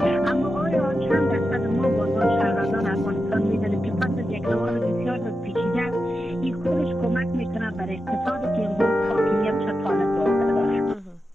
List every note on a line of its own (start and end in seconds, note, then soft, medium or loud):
0.00 2.18 C2 medium
0.00 1.09 F4 medium
0.00 0.77 D5 medium
0.22 0.74 G2 soft
0.41 0.93 C3 medium
0.57 1.67 F3 soft
0.73 1.12 G2 medium
0.73 1.12 C5 medium
0.95 1.48 C3 medium
1.10 2.22 G1 medium
1.10 1.30 G2 medium
1.10 1.87 A#4 medium
1.32 1.87 G2 soft
1.50 2.05 C3 medium
1.69 2.78 F3 medium
1.83 2.22 C5 medium
1.89 2.41 G2 soft
2.06 2.59 C3 soft
2.21 3.33 G1 medium
2.21 3.68 A#4 medium
2.21 3.67 F5 medium
2.43 2.96 G2 soft
2.60 3.14 C3 medium
2.79 3.89 F3 soft
2.97 3.33 G2 soft
3.16 3.71 C3 soft
3.34 4.42 G1 medium
3.34 3.52 G2 medium
3.53 4.08 G2 soft
3.73 4.26 C3 soft
3.91 4.45 F3 soft
4.09 4.45 G2 soft
4.28 4.46 C3 soft
4.44 6.62 A#2 soft
4.44 4.82 F4 medium
4.44 5.53 A#4 medium
4.44 4.83 D5 medium
4.82 5.57 F3 soft
4.82 5.90 F4 soft
4.82 5.59 C5 medium
5.21 5.93 C4 soft
5.55 6.28 F3 soft
5.55 5.91 A#4 medium
5.92 7.33 C4 soft
5.92 6.66 F4 medium
5.92 6.67 A#4 medium
6.30 6.99 F3 soft
6.65 8.75 F2 soft
6.65 8.40 F4 medium
6.65 8.39 C5 medium
7.00 7.70 F3 soft
7.35 8.06 C4 soft
7.72 8.42 F3 soft
8.07 8.77 C4 soft
8.07 8.24 G5 medium
8.25 8.42 D5 medium
8.44 8.79 F3 soft
8.44 8.77 D#5 medium
8.79 9.51 G2 medium
8.79 9.16 D4 medium
8.79 9.86 G4 medium
8.79 9.18 A#4 medium
9.15 9.89 D3 soft
9.15 10.23 D4 medium
9.15 9.92 A4 medium
9.52 10.24 G2 medium
9.89 10.60 D3 soft
9.89 10.24 G4 medium
10.26 10.94 G2 medium
10.26 10.94 A#3 medium
10.26 10.94 D4 medium
10.26 10.94 G4 medium
10.61 10.94 D3 soft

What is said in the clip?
اما آیا چند درصد ما به عنوان شهروندان افغانستان می‌دانیم که پس از یک روال بسیار پیچیده این خودش کمک می‌کنه بر اقتصادی که امروز حاکمیت طالب به داره